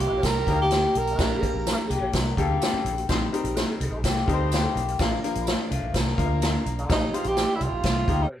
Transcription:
Already playing: G3 A#3 D#4 G4 A#4
0.00 A#3 G4 G5, closed hi-hat
0.12 A#1
0.23 C2 D4 A#4 A#5, kick, snare, closed hi-hat, tambourine
0.36 snare
0.47 D2 G3 A#3 D#4 G4 A#4, kick, closed hi-hat
0.59 G4 G5
0.71 snare, closed hi-hat, tambourine
0.95 B1 A#4 A#5, closed hi-hat
1.07 closed hi-hat
1.19 A#1 G3 A#3 D4 G4 A#4, kick, snare, closed hi-hat, tambourine
1.42 G3 A#3 D4 G4 A#4, kick, closed hi-hat
1.54 A#1
1.67 snare, closed hi-hat, tambourine
1.90 C2 A#3 G4, closed hi-hat
2.02 A#1
2.13 C2 D4 A#4, kick, snare, closed hi-hat, tambourine
2.37 D2 G3 A#3 D4 G4 A4, kick, closed hi-hat
2.62 snare, closed hi-hat, tambourine
2.73 muted fingered electric bass stroke
2.85 A#1, closed hi-hat
2.98 closed hi-hat
3.09 A#1 G3 C4 D#4 G4 C5, kick, snare, closed hi-hat, tambourine
3.33 G3 C4 D#4 G4 A#4, closed hi-hat
3.44 A#1, closed hi-hat
3.57 snare, closed hi-hat, tambourine
3.80 C2, closed hi-hat
3.92 A#1
4.04 C2 A#3 G4, kick, snare, closed hi-hat, tambourine
4.16 snare
4.27 D2 G3 C4 D#4 G4 A4 A#4, kick, closed hi-hat
4.33 C5
4.52 A#3 G4, snare, closed hi-hat, tambourine
4.75 B1, closed hi-hat
4.88 closed hi-hat
4.99 A#1 F3 A#3 D4 F4 A#4, kick, snare, closed hi-hat, tambourine
5.24 F3 A#3 D4 F4 A#4, closed hi-hat
5.35 A#1, closed hi-hat
5.47 F3 D4, snare, closed hi-hat, tambourine
5.71 C2 A3 F4, closed hi-hat
5.83 A#1
5.94 C2 D4 A#4, kick, snare, closed hi-hat, tambourine
6.07 snare
6.17 D2 F3 A#3 D4 F4 A#4, kick, closed hi-hat
6.42 A#5, snare, closed hi-hat, tambourine
6.66 B1, closed hi-hat
6.79 closed hi-hat
6.89 A#1 G3 A#3 D#4 G4 A#4, kick, snare, closed hi-hat, tambourine
7.13 G3 A#3 D#4 F4 G4 C5 F5, closed hi-hat
7.24 A#1 G4 G5, closed hi-hat
7.37 snare, closed hi-hat, tambourine
7.55 E4 E5
7.61 C2 F4 F5, closed hi-hat
7.72 A#1
7.83 C2 A3 F4, kick, snare, closed hi-hat, tambourine
8.08 D2 G3 A#3 D#4 G4 A#4, kick, closed hi-hat
8.21 D#4 D#5

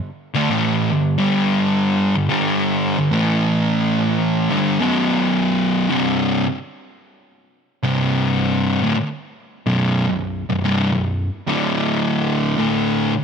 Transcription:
0.34 D3 A3
0.50 A2 E3 A3
0.91 G2 D3
1.18 G2 D3 G3
2.15 G2 D3
2.29 G2 D3 G3
2.98 G2 D3
3.12 A2 E3 A3
4.50 G2 D3 G3
4.79 B1 F#2 B2
5.90 C2 G2 C3
7.83 C2 G2 C3
8.83 D2 A2
8.97 muted distorted electric guitar stroke
9.66 B1 F#2 B2
10.07 B1 F#2
10.50 B1 F#2
10.64 C2 G2
10.92 B1 F#2
11.47 D2 A2 D3
12.58 D2 A2 D3

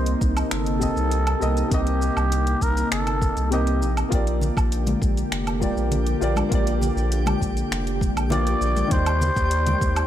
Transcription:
Already playing: C2 C3 A#3 C4 D#4 A#4 C5 D#5
0.06 closed hi-hat
0.21 C2, kick, shaker
0.37 closed hi-hat, low woodblock, shaker
0.51 G1 A4, finger snap, closed hi-hat, shaker
0.66 closed hi-hat
0.79 C3 A#3 C4 D#5, kick, shaker
0.97 C2, shaker
1.11 closed hi-hat, shaker
1.27 closed hi-hat, low woodblock
1.39 C2 C3 C4 A#4 D#5, shaker
1.57 closed hi-hat, shaker
1.68 C2 C3 A#3 C4, kick, closed hi-hat, shaker
1.73 G4 D#5
1.87 closed hi-hat
2.02 shaker
2.17 C2, low woodblock, shaker
2.32 closed hi-hat, shaker
2.47 closed hi-hat
2.62 C2 A#4, kick, shaker
2.77 closed hi-hat, shaker
2.92 G1 A4, finger snap, closed hi-hat, shaker
3.07 closed hi-hat, low woodblock
3.22 kick, shaker
3.37 C2, closed hi-hat, shaker
3.50 C3 C4 G4 A#4 D#5, closed hi-hat, shaker
3.67 closed hi-hat
3.82 A#1, shaker
3.97 closed hi-hat, low woodblock, shaker
4.09 A#1 D3 A#3 F4 G4 G5, kick, closed hi-hat, shaker
4.15 D5
4.27 closed hi-hat
4.41 low conga, shaker
4.57 A#1, kick, low woodblock, shaker
4.72 closed hi-hat, shaker
4.87 closed hi-hat, high conga, low conga
5.02 A#1, kick, shaker
5.17 closed hi-hat, shaker
5.31 F1, finger snap, closed hi-hat, shaker
5.47 closed hi-hat, low woodblock
5.60 A#3 F4 G4 D5, kick, high conga, shaker
5.76 A#1, shaker
5.91 closed hi-hat, low conga, shaker
6.07 closed hi-hat
6.21 A#1 A#3 F4 G4 D5, shaker
6.36 closed hi-hat, high conga, low woodblock, shaker
6.49 A#1 A#3 F4, kick, closed hi-hat, shaker
6.53 G4 D5
6.67 closed hi-hat
6.81 low conga, shaker
6.96 A#1, shaker
7.12 closed hi-hat, shaker
7.26 closed hi-hat, high conga, low conga, low woodblock
7.41 A#1, kick, shaker
7.57 closed hi-hat, shaker
7.71 F1, finger snap, closed hi-hat, shaker
7.87 closed hi-hat
8.01 kick, high conga, shaker
8.16 A#1, closed hi-hat, low woodblock, shaker
8.30 A#3 F4 G4 D5, closed hi-hat, low conga, shaker
8.47 closed hi-hat
8.61 A#1, shaker
8.76 closed hi-hat, high conga, shaker
8.88 D#2 D#3 D#4 G4 C5 D5, kick, closed hi-hat, shaker
8.92 G4 D5
9.06 closed hi-hat, low woodblock
9.21 low conga, shaker
9.36 D#2, kick, shaker
9.51 closed hi-hat, shaker
9.66 closed hi-hat, high conga, low conga
9.81 D#2, kick, shaker
9.96 closed hi-hat, low woodblock, shaker

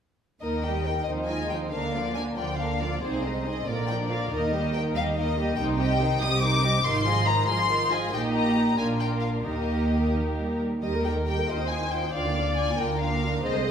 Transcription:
0.41 D#2 D#3 A#3 D#4 A#4 D#5
0.62 G3 A#3 G4 D#5 G5
0.83 A#3 D#4 A#4 G5
1.04 D#2 D#3 F3 C4 C5 D#5
1.08 D#4
1.26 G#3 D#4 F4 D#5 G#5
1.49 F3 C4 D#4 C5 G5
1.71 D2 D3 A#3 D4 A#4 F5
1.93 F3 A#3 F4 D5
2.14 A#3 D4 A#4 G#5
2.36 D2 D3 F3 A#3 F4 D5 G5
2.58 A#3 D4 A#4 F5
2.80 F3 A#3 F4 D5
3.01 C2 C3 C4 D#4 G#4 C5
3.22 G#3 C4 D#4 C5 D#5
3.44 C4 D#4 G#4 D#5
3.66 A#1 A#2 D3 F4 A#4 D5
3.87 F3 D4 A#4 D5 G5
4.09 D3 F4 A#4 D5 F5
4.30 D#2 D#3 A#3 D#4 A#4 D#5
4.52 G3 A#3 G4 D#5
4.73 A#3 D#4 A#4 G5
4.94 D#2 D#3 G3 A#3 G4 D#5 F5
5.16 A#3 D#4 A#4 D#5
5.37 G3 A#3 G4 D#5
5.56 C2 C3 D#3 D#4 C5 G5
5.77 G3 C4 G4 D#5 G5
6.00 D#3 D#4 C5
6.20 C2 C3 G3 C4 G4 D#5 D#6
6.41 D#3 D#4 C5 D6
6.62 G3 C4 G4 D#5
6.83 G#1 G#2 D#3 D#4 F4 C5 C6
7.04 F3 F4 G#4 D#5
7.25 D#3 D#4 F4 C5 A#5
7.46 G#1 G#2 F3 F4 G#4 D#5 C6
7.68 D#3 D#4 F4 C5
7.90 F3 F4 G#4 D#5 G#5
8.11 A#1 A#2 A#3 D#4 G4 D#5 G5
8.34 A#5
8.78 A#1 A#2 A#3 D4 F4 A#4 G#5
9.00 G5
9.21 F5
9.45 D#2 D#3 A#3 D#4 G4 A#4 D#5
10.14 D#3
10.36 G3
10.60 G3
10.82 D#2 D#3 G3 G4 A#4 D#5
10.94 A#3 A#4
11.05 G3 G4 G5
11.16 A#3 A#4
11.27 G3 G4 G5
11.37 A#3 A#4
11.48 D#2 D#3 D#4 F4 C5 D#5
11.60 C4 D#4
11.70 D#4 F4 G#5
11.82 C4 D#4
11.91 D#4 F4 G5
12.03 C4 D#4
12.13 D2 D3 D4 F4 D5 F5
12.25 A#3 D4
12.36 D4 F4
12.47 A#3 D4
12.57 D4 F4 G#5
12.69 A#3 D4
12.78 D2 D3 D4 F4 A#4 G5
12.90 A#3 D4
13.00 D4 F4 F5
13.11 A#3 D4
13.22 D4 F4
13.33 A#3 D4
13.43 C2 C3 C4 G#4 C5 D#5
13.53 G#3 C5
13.64 C4 G#4 D#5

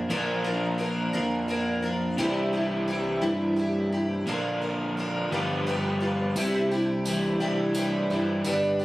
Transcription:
Already playing: D4
0.10 A#1 A#2 D3 F3 A#3 D4 F4 A#4
0.44 F3 A#3 D4 A#4
0.78 F3 A#3 D4 A#4
1.13 F2 A#2 D3 F3 A#3 D4 A#4
1.48 F3 A#3 D4 A#4
1.82 F3 A#3 D4 A#4
2.18 C2 C3 E3 G3 C4 D4 E4 G4 C5
2.53 D4 E4 G4
2.88 G3 D4 E4 G4
3.21 G2 C3 G3 D4 E4 G4
3.56 G3 D4 E4 G4
3.92 D4 E4 G4
4.26 A#1 A#2 D3 F3 A#3 D4 F4 A#4
4.62 F3 A#3 D4 A#4
4.97 F3 A#3 D4 A#4
5.30 G1 G2 F3 G3 B3 F4 G4 B4
5.34 D3
5.67 F3 B3 F4 G4
6.00 F3 B3 F4 G4
6.35 C2 C3 G3 D4 E4 G4 C5, tambourine
6.54 tambourine
6.71 D4 E4 G4, tambourine
7.05 E3 G3 D4 E4, tambourine
7.10 G4
7.23 tambourine
7.40 C2 C3 G3 D4 E4 G4, tambourine
7.74 E3 G3 D4 E4 G4, tambourine
8.10 G2 G3 D4 E4 G4, tambourine
8.44 G1 G2 D3 G3 B3 D4 G4 B4, tambourine
8.62 tambourine
8.79 D4 G4, tambourine

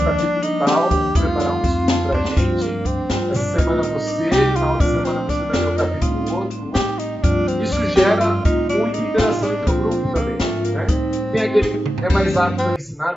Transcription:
Already playing: D#2 F3 G3 A#3 D4
0.18 snare, closed hi-hat
0.43 D4 D#4, closed hi-hat
0.67 G4, snare, closed hi-hat
0.91 D#2 D4, kick, closed hi-hat
1.15 F2 G3 A3 C4 D#4 F4, kick, closed hi-hat
1.40 snare, closed hi-hat
1.64 F2 C4, kick, closed hi-hat
1.88 F4 A5, snare, closed hi-hat
2.12 C4 D4, kick
2.25 snare
2.30 D4
2.36 G2 F3 A3 C4 D4 F4, kick, closed hi-hat
2.61 A#3, closed hi-hat
2.85 C4 D4, kick, closed hi-hat
3.10 G2 F4, snare, closed hi-hat
3.34 D4, snare, closed hi-hat
3.58 A2 G3 A3 C4 D#4 F4, kick, closed hi-hat
3.83 closed hi-hat
4.07 D4, closed hi-hat
4.31 C2 D#4 G4, snare, closed hi-hat
4.56 F4, closed hi-hat
4.80 A#2 F3 A3 C4 D4 F4, kick, closed hi-hat
5.05 C4, snare, closed hi-hat
5.29 D4, kick, snare, closed hi-hat
5.53 F2 F4, snare, closed hi-hat
5.77 D#4, snare, closed hi-hat
6.01 A2 G3 A3 C4 D#4 F4, kick, closed hi-hat
6.26 snare, closed hi-hat
6.51 C4, closed hi-hat
6.74 A2 D#4 G4, snare, closed hi-hat
6.99 D#4, closed hi-hat
7.17 D#4
7.23 G2 F3 A3 C4 D4 F4, kick, closed hi-hat
7.48 C4, closed hi-hat
7.72 D4, kick, snare, closed hi-hat
7.96 G2 F4 G4, snare, closed hi-hat
8.20 F4, closed hi-hat
8.45 A2 G3 A3 C4 D#4 F4, kick, closed hi-hat
8.69 D4, closed hi-hat
8.93 D4 D#4, closed hi-hat
9.18 A2 D#4 F4, snare, closed hi-hat
9.43 D4, snare, closed hi-hat
9.67 A#2 F3 C4 D4 F4 A4, kick, closed hi-hat
9.91 closed hi-hat
10.15 A#3 D4, kick, closed hi-hat
10.40 G#2 A3 F4, snare, closed hi-hat
10.65 A#3, closed hi-hat
10.88 A2 G3 A3 C4 D#4, kick, closed hi-hat
11.13 closed hi-hat
11.37 C4, closed hi-hat
11.61 A2 D#4, snare
11.74 high tom
11.86 mid tom
11.98 floor tom
12.09 G2 F3 A3 C4 D4 G4, kick, crash
12.34 closed hi-hat
12.58 C4 F4, closed hi-hat

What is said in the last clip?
capítulo tal, preparar um estudo para gente. Essa semana você, na outra semana você vai ler o capítulo outro, outro isso gera muita interação entre o grupo também. Né? Tem aquele que é mais apto a ensinar,